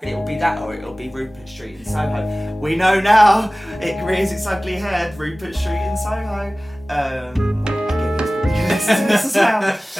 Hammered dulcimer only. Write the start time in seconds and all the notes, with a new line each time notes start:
0.03 G#3 C4 D#4 G#4
1.86 G#3 C4 D#4 G#4
3.71 G#3 C#4 E4 G#4
5.53 G#3 C#4 E4 G#4
7.63 G#3 C4 D#4 G#4
8.17 G#3 C4 D#4 G#4
8.68 G#3 C4 D#4 G#4
8.94 G#3 C4 D#4 G#4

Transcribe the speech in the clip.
It'll be that, or it'll be Rupert Street in Soho. We know now. It rears its ugly head. Rupert Street in Soho. Um, again, he's probably going to listen to this as well.